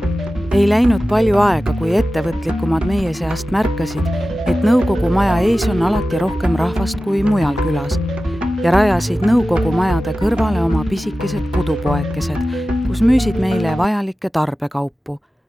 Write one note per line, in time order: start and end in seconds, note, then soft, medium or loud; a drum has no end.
0.00 0.31 E2 medium
0.00 0.35 E3 medium
0.00 0.19 D4 medium
0.00 djembe tone medium
0.00 djembe bass medium
0.19 0.68 D5 medium
0.27 djembe slap medium
0.27 djembe tone medium
0.35 0.50 E2 medium
0.35 0.84 E4 medium
0.44 djembe bass medium
0.51 0.80 E2 loud
0.51 0.83 B3 medium
0.51 djembe slap medium
0.51 djembe tone medium
0.84 0.99 E2 medium
0.84 1.01 B3 medium
0.84 djembe slap medium
0.84 djembe tone medium
0.84 djembe bass medium
1.00 1.43 A1 loud
1.09 djembe slap medium
1.09 djembe tone medium
1.17 1.67 B4 medium
1.26 djembe bass medium
1.34 1.66 A3 medium
1.34 djembe slap medium
1.42 djembe tone medium
1.51 1.93 A1 medium
1.59 djembe slap soft
1.66 2.00 A3 medium
1.66 djembe slap medium
1.66 djembe tone medium
1.66 djembe bass medium
1.74 djembe slap soft
1.83 2.16 A4 medium
1.90 djembe slap medium
1.99 2.28 D2 medium
1.99 2.33 D3 medium
1.99 djembe tone medium
1.99 djembe bass medium
2.16 2.65 C#5 medium
2.24 djembe slap medium
2.24 djembe tone medium
2.32 2.47 D2 medium
2.32 2.82 D4 medium
2.48 2.77 D2 medium
2.48 2.80 A3 medium
2.48 djembe slap medium
2.48 djembe tone medium
2.81 2.97 D2 medium
2.81 3.15 A3 medium
2.81 djembe slap medium
2.81 djembe tone medium
2.81 djembe bass medium
2.98 3.49 D3 loud
3.06 djembe slap medium
3.06 djembe tone medium
3.15 3.64 E4 medium
3.23 djembe bass medium
3.31 3.63 D3 medium
3.31 djembe slap medium
3.40 djembe tone medium
3.48 3.91 D2 medium
3.57 djembe slap soft
3.64 3.97 D3 medium
3.64 3.80 D4 medium
3.64 djembe slap medium
3.64 djembe tone medium
3.64 djembe bass medium
3.81 4.14 D4 medium
3.91 djembe slap medium
3.97 4.26 E2 medium
3.97 4.30 E3 medium
3.97 djembe slap soft
3.97 djembe tone medium
3.97 djembe bass medium
4.05 4.21 E5 medium
4.13 4.29 D5 medium
4.13 djembe slap soft
4.21 4.36 C#5 medium
4.21 djembe tone medium
4.30 4.45 E2 medium
4.30 4.45 B4 medium
4.38 4.53 E5 medium
4.38 djembe slap soft
4.38 djembe bass soft
4.46 4.76 E2 loud
4.46 4.78 B3 medium
4.46 4.62 D5 medium
4.46 djembe slap medium
4.46 djembe tone medium
4.55 4.70 C#5 medium
4.64 4.79 B4 medium
4.71 4.87 D5 medium
4.79 4.95 E2 medium
4.79 4.96 B3 medium
4.79 4.94 C#5 medium
4.79 djembe slap medium
4.79 djembe tone medium
4.79 djembe bass medium
4.87 5.03 B4 medium
4.95 5.39 A1 loud
4.95 5.11 A4 medium
5.04 5.19 B4 medium
5.04 djembe slap medium
5.04 djembe tone soft
5.12 5.27 C#5 medium
5.20 5.35 D5 medium
5.20 djembe slap soft
5.20 djembe bass medium
5.28 5.61 A3 medium
5.28 5.44 E5 medium
5.28 djembe slap medium
5.37 5.52 E4 medium
5.37 djembe tone medium
5.45 5.88 A1 medium
5.45 5.60 F#4 medium
5.54 5.69 G4 medium
5.62 5.95 A3 medium
5.62 5.77 A4 medium
5.62 djembe slap medium
5.62 djembe tone medium
5.62 djembe bass medium
5.70 5.85 F#4 medium
5.78 5.93 G4 medium
5.78 djembe slap soft
5.86 6.01 E4 medium
5.86 djembe slap medium
5.94 6.23 D2 loud
5.94 6.27 D3 medium
5.94 djembe tone medium
5.94 djembe bass medium
6.11 6.60 B4 medium
6.19 djembe slap medium
6.19 djembe tone medium
6.27 6.42 D2 medium
6.27 6.77 D4 medium
6.36 djembe bass medium
6.43 6.73 D2 medium
6.43 6.75 A3 medium
6.43 djembe slap medium
6.43 djembe tone medium
6.60 7.09 A4 medium
6.76 6.91 D2 medium
6.76 7.09 A3 medium
6.76 djembe slap medium
6.76 djembe tone medium
6.76 djembe bass medium
6.94 7.44 D3 loud
7.01 djembe slap medium
7.08 7.40 D4 medium
7.18 djembe bass medium
7.25 7.57 D3 medium
7.25 djembe slap medium
7.41 7.85 D2 medium
7.41 7.56 D4 medium
7.52 djembe slap soft
7.58 7.91 D3 medium
7.58 8.07 D4 medium
7.58 djembe slap medium
7.58 djembe tone medium
7.58 djembe bass medium
7.74 8.08 B4 medium
7.84 djembe slap medium
7.91 8.20 E2 medium
7.91 8.24 E3 medium
7.91 djembe tone medium
7.91 djembe bass medium
8.09 8.58 C#5 medium
8.17 djembe slap medium
8.17 djembe tone medium
8.24 8.39 E2 medium
8.24 8.74 E4 medium
8.34 djembe bass medium
8.41 8.69 E2 medium
8.41 8.73 B3 medium
8.41 djembe slap medium
8.41 djembe tone medium
8.58 9.07 B4 medium
8.74 8.88 E2 medium
8.74 8.90 B3 medium
8.74 djembe slap medium
8.74 djembe tone medium
8.74 djembe bass medium
8.91 9.33 A1 loud
8.99 djembe slap medium
8.99 djembe tone medium
9.07 9.38 A4 medium
9.15 djembe bass medium
9.22 9.54 A3 medium
9.22 djembe slap medium
9.32 djembe tone medium
9.39 9.82 A1 medium
9.39 9.54 A4 medium
9.48 djembe slap soft
9.56 9.89 A3 medium
9.56 10.05 A4 medium
9.56 djembe slap medium
9.56 djembe tone medium
9.56 djembe bass medium
9.65 djembe slap soft
9.72 10.05 F#5 medium
9.82 djembe slap medium
9.89 10.18 D2 loud
9.89 10.22 D3 medium
9.89 djembe tone medium
9.89 djembe bass medium
10.05 10.54 B4 medium
10.14 djembe slap medium
10.14 djembe tone medium
10.21 10.36 D2 medium
10.21 10.71 D4 medium
10.31 djembe bass medium
10.37 10.67 D2 loud
10.37 10.69 A3 medium
10.37 djembe slap medium
10.37 djembe tone medium
10.55 11.04 A4 medium
10.70 10.85 D2 medium
10.70 11.04 A3 medium
10.70 djembe tone medium
10.70 djembe bass medium
10.86 11.38 D3 loud
10.97 djembe slap medium
10.97 djembe tone soft
11.03 11.35 D4 medium
11.13 djembe bass soft
11.20 11.52 D3 medium
11.20 djembe slap medium
11.30 djembe tone medium
11.36 11.80 D2 medium
11.36 11.52 D4 medium
11.46 djembe slap soft
11.53 11.86 D3 medium
11.53 12.03 D4 medium
11.53 djembe slap medium
11.53 djembe tone medium
11.53 djembe bass medium
11.69 12.02 B4 medium
11.78 djembe slap soft
11.86 12.15 E2 medium
11.86 12.19 E3 medium
11.86 djembe slap soft
11.86 djembe tone medium
11.86 djembe bass medium
11.94 djembe slap soft
12.04 12.52 C#5 medium
12.10 djembe slap soft
12.10 djembe tone soft
12.20 12.34 E2 medium
12.20 12.69 E4 medium
12.27 djembe slap soft
12.35 12.65 E2 medium
12.35 12.68 B3 medium
12.35 djembe slap medium
12.35 djembe tone medium
12.53 13.02 B4 medium
12.69 12.83 E2 medium
12.69 12.85 B3 medium
12.69 djembe slap medium
12.69 djembe tone medium
12.69 djembe bass soft
12.85 13.28 A1 loud
12.85 djembe slap soft
12.94 djembe slap soft
12.94 djembe tone soft
13.02 13.33 A4 medium
13.11 djembe bass soft
13.18 13.50 A3 medium
13.18 djembe bass soft
13.35 13.78 A1 medium
13.35 13.50 A4 medium
13.35 djembe bass soft
13.51 13.84 A3 medium
13.51 13.85 A4 medium
13.51 djembe slap medium
13.68 13.85 F#5 medium
13.68 djembe slap medium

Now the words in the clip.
Ei läinud palju aega, kui ettevõtlikumad meie seast märkasid, et nõukogu maja ees on alati rohkem rahvast kui mujal külas ja rajasid nõukogu majade kõrvale oma pisikesed pudupoekesed, kus müüsid meile vajalikke tarbekaupu